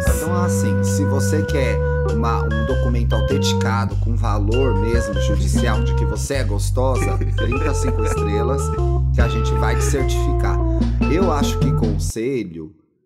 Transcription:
Already playing: tonewheel organ C#5
0.07 tonewheel organ F2 B4, kick, ride
0.27 tonewheel organ G2
0.87 closed hi-hat
1.29 open hi-hat
1.48 tonewheel organ D2, open hi-hat
2.05 tonewheel organ G4, closed hi-hat
2.09 tonewheel organ A#4
2.50 tonewheel organ C#5, open hi-hat
2.69 tonewheel organ C2 C5, open hi-hat
3.11 tonewheel organ C5
3.30 tonewheel organ G2 A#4, closed hi-hat
3.91 tonewheel organ G1, open hi-hat
4.52 tonewheel organ A#4, closed hi-hat
4.93 tonewheel organ G1 C#5, kick, open hi-hat
5.13 tonewheel organ C2 C5, open hi-hat
5.55 tonewheel organ C5, snare
5.74 tonewheel organ A#4, closed hi-hat
6.15 tonewheel organ C2, open hi-hat
6.34 tonewheel organ G1, open hi-hat
6.95 tonewheel organ G4, closed hi-hat
7.37 tonewheel organ C5, open hi-hat
7.52 tonewheel organ F1 G#4 A4
7.56 open hi-hat
7.99 tonewheel organ A4
8.16 tonewheel organ D#2 G#4, closed hi-hat
8.59 tonewheel organ A4, open hi-hat
8.77 tonewheel organ C2 F4, open hi-hat
9.19 tonewheel organ A4, kick, ride
9.80 tonewheel organ G#4, open hi-hat
9.98 tonewheel organ A#1 F4, open hi-hat
10.60 tonewheel organ E4
10.80 snare
11.01 tonewheel organ A4, snare
11.21 tonewheel organ F1, snare
11.41 snare
11.61 mid tom
11.82 snare

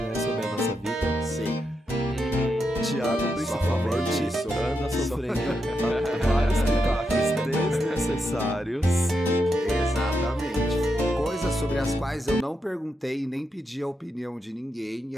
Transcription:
Already playing: violin F4, steel-string acoustic guitar D5
0.13 upright bass A#1, steel-string acoustic guitar A#3 D#4 G4 C5 D#5, violin G4
0.40 violin D#4, steel-string acoustic guitar C5
0.56 steel-string acoustic guitar A#3 D#4 G4 A4 C5, violin C4
0.85 violin D#4, steel-string acoustic guitar A#4
1.01 upright bass D#2, steel-string acoustic guitar A#3 D#4 G4 C5
1.29 steel-string acoustic guitar D#4 G4 C5
1.45 steel-string acoustic guitar A#3 D#4 G4 C5
1.88 upright bass C2, steel-string acoustic guitar C3 G3 A#3 E4 G4, violin A#3
2.15 violin C4, steel-string acoustic guitar A4
2.32 upright bass C2, steel-string acoustic guitar C3 G3 A#3 E4 G4
2.59 violin E4, steel-string acoustic guitar A#4
2.75 upright bass D2, steel-string acoustic guitar C3 G3 A#3 E4 G4
3.03 steel-string acoustic guitar A#3 E4 G4 D5, violin G4
3.18 upright bass E2, steel-string acoustic guitar C3 G3 A#3 E4 G4
3.46 violin D#4, steel-string acoustic guitar C5
3.60 upright bass F2, steel-string acoustic guitar F3 C4 D#4 A4
3.90 violin F4, steel-string acoustic guitar D5
4.06 steel-string acoustic guitar F3 C4 D#4 A4
4.33 violin G4, steel-string acoustic guitar D#5
4.47 upright bass C2, steel-string acoustic guitar F3 C4 D#4 A4 F5, violin A4
4.76 steel-string acoustic guitar C4 D#4 A4
4.92 steel-string acoustic guitar F3 C4 D#4 A4
5.35 upright bass A#1, steel-string acoustic guitar D3 F3 A#3 D4 G4 A4, violin A#3
5.63 violin D4, steel-string acoustic guitar A4
5.78 steel-string acoustic guitar D3 F3 A#3 D4 A4
6.05 violin D4, steel-string acoustic guitar A#4
6.22 upright bass F1, steel-string acoustic guitar D3 F3 A#3 D4 A4 D5, violin F4
6.50 steel-string acoustic guitar A#3 D4 A4 C5, violin D#4
6.66 steel-string acoustic guitar D3 F3 A#3 D4 A4 D5, violin F4
7.08 upright bass D#2, steel-string acoustic guitar D#3 G3 A#3 D4 G4 D#5, violin G4
7.37 violin D#4, steel-string acoustic guitar C5
7.53 steel-string acoustic guitar D#3 G3 A#3 D4 G4 A4, violin D4
7.80 violin D4, steel-string acoustic guitar A#4
7.96 upright bass A#1, steel-string acoustic guitar D#3 G3 A#3 D4 G4
8.24 steel-string acoustic guitar A#3 D4 G4
8.40 steel-string acoustic guitar D#3 G3 A#3 D4 G4
8.82 upright bass F2, steel-string acoustic guitar F3 C4 D#4 G4 A4, violin C4
9.09 violin C4, steel-string acoustic guitar A4
9.26 steel-string acoustic guitar F3 C4 D#4 A4
9.52 violin D4, steel-string acoustic guitar A#4
9.68 upright bass C2, steel-string acoustic guitar F3 C4 D#4 A4 D5, violin F4
9.96 steel-string acoustic guitar C4 D#4 A4 C5, violin D#4
10.12 steel-string acoustic guitar F3 C4 D#4 A4
10.39 violin D4, steel-string acoustic guitar A#4
10.54 upright bass A#1, steel-string acoustic guitar D3 F3 A#3 D4 A4, violin D4
10.81 violin D4, steel-string acoustic guitar A#4
10.97 steel-string acoustic guitar D3 F3 A#3 D4 A4 C5, violin F4
11.25 violin E4, steel-string acoustic guitar C#5
11.41 upright bass A1, steel-string acoustic guitar E3 G3 C#4 E4 A4
11.69 steel-string acoustic guitar C#4 E4 A4
11.84 steel-string acoustic guitar E3 G3 C#4 E4 A4
12.28 upright bass D2, steel-string acoustic guitar D3 F#3 A3 C#4 F#4 A4

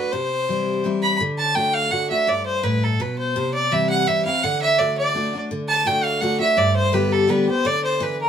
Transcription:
Already playing: steel-string acoustic guitar D4 F#4, fiddle B4
0.12 steel-string acoustic guitar C3, fiddle C5
0.48 steel-string acoustic guitar E3 G3 C4 E4
0.84 steel-string acoustic guitar E3 G3 C4 E4
1.02 fiddle B5
1.20 steel-string acoustic guitar D3
1.38 fiddle A5
1.55 steel-string acoustic guitar D3 A3 D4 F#4, fiddle G5
1.73 fiddle F5
1.91 steel-string acoustic guitar D3 A3 D4 F#4, fiddle F#5
2.10 steel-string acoustic guitar D4 F#4, fiddle E5
2.27 steel-string acoustic guitar G2, fiddle D5
2.46 fiddle C5
2.63 steel-string acoustic guitar A2, fiddle B4
2.83 fiddle A4
3.00 steel-string acoustic guitar B2, fiddle B4
3.19 fiddle C5
3.36 steel-string acoustic guitar C3, fiddle C5
3.54 fiddle D5
3.71 steel-string acoustic guitar E3 G3 C4 E4, fiddle E5
3.90 fiddle F#5
4.07 steel-string acoustic guitar E3 G3 C4 E4, fiddle E5
4.25 steel-string acoustic guitar C4 E4, fiddle F5
4.43 steel-string acoustic guitar D3, fiddle F#5
4.62 fiddle E5
4.78 steel-string acoustic guitar D3 A3 D4 F#4, fiddle D5
4.97 fiddle D5
5.14 steel-string acoustic guitar D3 A3 D4 F#4
5.33 steel-string acoustic guitar D4 F#4
5.51 steel-string acoustic guitar D3
5.68 fiddle A5
5.85 steel-string acoustic guitar D3 A3 D4 F#4, fiddle G5
6.03 fiddle F5
6.21 steel-string acoustic guitar D3 A3 D4 F#4, fiddle F#5
6.39 steel-string acoustic guitar D4 F#4, fiddle E5
6.57 steel-string acoustic guitar G2, fiddle D5
6.76 fiddle C5
6.92 steel-string acoustic guitar D3 G3 B3 G4, fiddle B4
7.12 fiddle A4
7.27 steel-string acoustic guitar D3 G3 B3 G4, fiddle B4
7.47 steel-string acoustic guitar B3 G4, fiddle C5
7.65 steel-string acoustic guitar D3, fiddle D5
7.85 fiddle C5
8.00 steel-string acoustic guitar E3, fiddle B4
8.22 fiddle A#4

